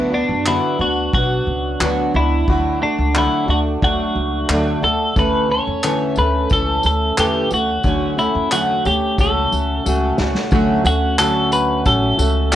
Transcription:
Already playing: upright bass D2, steel-string acoustic guitar D3 F#3 B3 D4 F#4, clean electric guitar E4
0.12 steel-string acoustic guitar B3 D4 F#4, clean electric guitar D4
0.29 upright bass F#2
0.46 steel-string acoustic guitar D3 F#3 B3 D4 F#4, clean electric guitar E4, clap
0.79 upright bass D2, steel-string acoustic guitar B3 D4 F#4, clean electric guitar F#4
1.13 upright bass B1, steel-string acoustic guitar F#3 B3 D4 F#4, clean electric guitar F#4, kick
1.47 upright bass C#2
1.80 upright bass D2, steel-string acoustic guitar D3 F#3 B3 D4 F#4, clap
2.14 upright bass C#2, steel-string acoustic guitar B3 D4 F#4, clean electric guitar E4
2.48 upright bass D2, steel-string acoustic guitar D3 F#3 A3 D4 F#4, kick
2.82 steel-string acoustic guitar A3 D4 F#4, clean electric guitar D4
2.98 upright bass C#2
3.15 steel-string acoustic guitar D3 F#3 A3 D4 F#4, clean electric guitar E4, clap
3.48 upright bass D2, steel-string acoustic guitar A3 D4 F#4, clean electric guitar F#4
3.82 upright bass D2, steel-string acoustic guitar F#3 A3 D4 F#4, clean electric guitar F#4, kick
4.15 upright bass C#2
4.49 upright bass D2, steel-string acoustic guitar D3 F#3 A3 D4 F#4, clap
4.83 upright bass D2, steel-string acoustic guitar A3 D4 F#4, clean electric guitar A4
5.16 upright bass D2, steel-string acoustic guitar D3 E3 A3 C#4 A4, clean electric guitar B4, kick, tambourine
5.49 steel-string acoustic guitar A3 C#4 A4, clean electric guitar C#5
5.67 upright bass E2
5.83 steel-string acoustic guitar D3 E3 A3 C#4 A4, clap, tambourine
6.16 upright bass D2, steel-string acoustic guitar A3 C#4 A4, clean electric guitar B4, tambourine
6.49 upright bass C#2, steel-string acoustic guitar E3 A3 C#4 A4, clean electric guitar A4, kick, tambourine
6.83 upright bass D2, clean electric guitar A4, tambourine
7.17 upright bass E2, steel-string acoustic guitar D3 E3 A3 C#4 A4, clean electric guitar G4, clap, tambourine
7.50 upright bass D2, steel-string acoustic guitar A3 C#4 F#4, clean electric guitar F#4, tambourine
7.83 upright bass D2, steel-string acoustic guitar D3 F#3 A3 C#4 F#4, kick, tambourine
8.17 steel-string acoustic guitar A3 C#4 F#4, clean electric guitar E4, tambourine
8.35 upright bass E2
8.51 steel-string acoustic guitar D3 F#3 A3 C#4 F#4, clean electric guitar F#4, clap, tambourine
8.85 upright bass D2, steel-string acoustic guitar A3 C#4, clean electric guitar G4, tambourine
9.17 upright bass C#2, steel-string acoustic guitar F#3 A3 C#4 F#4, clean electric guitar A4, kick, tambourine
9.52 upright bass C#2, tambourine
9.86 upright bass C#2, steel-string acoustic guitar F#3 A3 C#4 F#4, tambourine
10.18 upright bass C#2, steel-string acoustic guitar A3 C#4 F#4, snare, tambourine
10.35 snare
10.51 upright bass D2, steel-string acoustic guitar D3 F#3 A3 C#4 F#4, kick, tambourine
10.85 upright bass D2, steel-string acoustic guitar A3 C#4 F#4, clean electric guitar F#4, tambourine
11.18 steel-string acoustic guitar D3 F#3 A3 C#4 F#4, clean electric guitar A4, clap, tambourine
11.52 clean electric guitar B4, tambourine
11.85 upright bass A1, steel-string acoustic guitar F#3 A3 C#4 F#4, clean electric guitar A4, kick, tambourine
12.18 upright bass C#2, steel-string acoustic guitar A3 C#4 F#4, tambourine

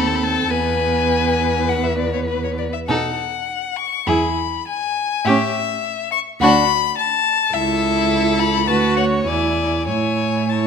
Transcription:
Already playing: cello D#2, viola C4, violin A4
0.07 violin A5
0.16 violin B5
0.23 violin A5
0.50 cello E2, viola B3, violin B4 G#5
1.69 violin F#5
1.84 violin E5
1.97 violin D5
2.13 violin C#5
2.28 violin B4
2.44 violin C#5
2.58 violin D5
2.73 violin E5
2.88 cello B2, viola D#4, violin A4 F#5
3.76 violin C#6
4.07 cello E2, viola E4, violin G#4 B5
4.67 violin G#5
5.25 cello A2, viola C#4, violin G4 E5
6.12 violin C#6
6.40 cello D2, viola D4, violin F#4 B5
6.98 violin A5
7.53 cello C#2, viola E4, violin A4 E5
8.39 violin B5
8.67 cello D2, viola F#4, violin B4 A5
8.97 violin C#5 F#5
9.26 cello E2, viola E4, violin D5 G#5
9.88 cello A2, viola E4, violin C#5 G#5
10.49 viola E4, violin C#5 A5

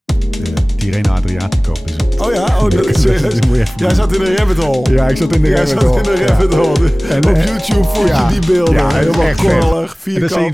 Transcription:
0.08 grand piano G#3 A#3 D#4 G4, kick, closed hi-hat
0.22 closed hi-hat
0.33 closed hi-hat
0.46 closed hi-hat
0.57 kick, closed hi-hat
0.69 closed hi-hat
0.81 closed hi-hat
0.93 closed hi-hat
1.03 grand piano A3 C#4 D#4 G#4, kick, closed hi-hat
1.17 closed hi-hat
1.28 closed hi-hat
1.40 closed hi-hat
1.52 kick, closed hi-hat
1.64 closed hi-hat
1.76 closed hi-hat
1.88 closed hi-hat
1.99 grand piano C4 C#4 F4 G#4, kick, closed hi-hat
2.12 closed hi-hat
2.24 closed hi-hat
2.36 closed hi-hat
2.47 kick, closed hi-hat
2.60 closed hi-hat
2.70 grand piano A#3 C4 F4 G4, closed hi-hat
2.84 closed hi-hat
2.95 kick, closed hi-hat
3.07 closed hi-hat
3.19 closed hi-hat
3.31 closed hi-hat
3.43 kick, closed hi-hat
3.55 closed hi-hat
3.66 closed hi-hat
3.79 closed hi-hat
3.89 grand piano G#3 A#3 D#4 G4, kick, closed hi-hat
4.03 closed hi-hat
4.14 closed hi-hat
4.26 closed hi-hat
4.38 kick, closed hi-hat
4.50 closed hi-hat
4.62 closed hi-hat
4.74 closed hi-hat
4.84 grand piano A3 C#4 D#4 G#4, kick, closed hi-hat
4.98 closed hi-hat
5.09 closed hi-hat
5.22 closed hi-hat
5.33 kick, closed hi-hat
5.45 closed hi-hat
5.57 closed hi-hat
5.69 closed hi-hat
5.80 grand piano C4 C#4 F4 G#4, kick, closed hi-hat
5.93 closed hi-hat
6.05 closed hi-hat
6.17 closed hi-hat
6.28 kick, closed hi-hat
6.40 closed hi-hat
6.51 grand piano A#3 C4 F4 G4, closed hi-hat
6.64 closed hi-hat
6.76 kick, closed hi-hat
6.88 closed hi-hat
7.00 closed hi-hat
7.12 closed hi-hat
7.23 kick, closed hi-hat
7.36 closed hi-hat
7.47 closed hi-hat
7.59 closed hi-hat
7.70 fingered electric bass F2, grand piano G#3 A#3 D#4 G4, kick, closed hi-hat
7.83 closed hi-hat
7.95 open hi-hat
8.07 fingered electric bass C2, closed hi-hat
8.19 kick, snare, closed hi-hat
8.31 closed hi-hat
8.43 open hi-hat
8.55 closed hi-hat
8.66 fingered electric bass F2, grand piano A3 C#4 D#4 G#4, kick, closed hi-hat
8.79 finger snap, closed hi-hat
8.90 fingered electric bass F1, finger snap, open hi-hat
9.03 closed hi-hat
9.14 fingered electric bass F2, kick, snare, closed hi-hat
9.26 closed hi-hat
9.38 fingered electric bass A#1, open hi-hat
9.50 closed hi-hat
9.61 grand piano C4 C#4 F4 G#4, kick, closed hi-hat

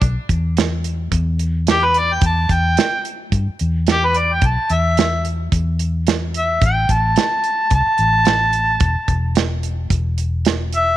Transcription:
0.02 fingered electric bass B1, kick, closed hi-hat
0.29 fingered electric bass E2, kick, closed hi-hat
0.57 snare, closed hi-hat
0.84 closed hi-hat
1.12 fingered electric bass E2, kick, closed hi-hat
1.39 closed hi-hat
1.67 harmonica G4, snare, closed hi-hat
1.85 harmonica B4
1.94 closed hi-hat
1.98 harmonica D5
2.13 harmonica G5
2.21 fingered electric bass E2, kick, closed hi-hat
2.26 harmonica A5
2.49 fingered electric bass E2, harmonica G5, kick, closed hi-hat
2.77 snare, closed hi-hat
3.05 closed hi-hat
3.32 fingered electric bass G2, kick, closed hi-hat
3.48 muted fingered electric bass stroke
3.59 fingered electric bass E2, closed hi-hat
3.87 snare, closed hi-hat
3.91 harmonica G4
4.05 harmonica B4
4.15 harmonica D5, closed hi-hat
4.33 harmonica G5
4.42 fingered electric bass B1, kick, closed hi-hat
4.46 harmonica A5
4.70 fingered electric bass E2, harmonica E5, closed hi-hat
4.97 snare, closed hi-hat
5.25 closed hi-hat
5.52 fingered electric bass E2, kick, closed hi-hat
5.79 closed hi-hat
6.07 snare, closed hi-hat
6.34 harmonica E5, closed hi-hat
6.61 fingered electric bass A1, kick, closed hi-hat
6.66 harmonica G5
6.89 fingered electric bass A1, harmonica A5, kick, closed hi-hat
7.16 snare, closed hi-hat
7.44 closed hi-hat
7.70 fingered electric bass C2, kick, closed hi-hat
7.74 harmonica A5
7.86 muted fingered electric bass stroke
7.98 fingered electric bass A1, closed hi-hat
8.25 snare, closed hi-hat
8.53 closed hi-hat
8.80 fingered electric bass E1, kick, closed hi-hat
9.08 fingered electric bass E1, kick, closed hi-hat
9.35 snare, closed hi-hat
9.63 closed hi-hat
9.90 fingered electric bass E1, kick, closed hi-hat
10.18 closed hi-hat
10.45 snare, closed hi-hat
10.73 harmonica E5, closed hi-hat

